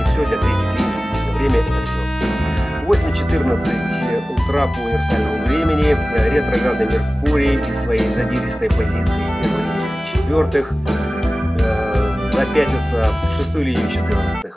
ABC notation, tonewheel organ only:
X:1
M:4/4
L:1/8
Q:"Swing 16ths" 1/4=83
K:Em
V:1 name="Tonewheel organ"
[A,C^D]3 z3 [A,CF]2 | [G,B,E]3 z3 [G,B,E]2 | [G,B,E]3 z [A,C^D]2 [A,CD]2 | [G,B,E]3 z3 [G,B,G]2 |
[G,B,G]3 z3 [G,B,E]2 |]